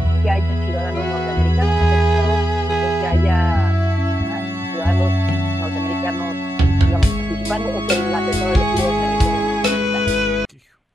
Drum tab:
HH |----------------|----------------|x-x-x-x-x-x-x-x-|
SD |----------------|----------------|----r--r----r---|
T1 |----------------|--------o-------|----------------|
FT |----------------|--------------oo|----------------|
BD |----------------|----------------|o------o--o-----|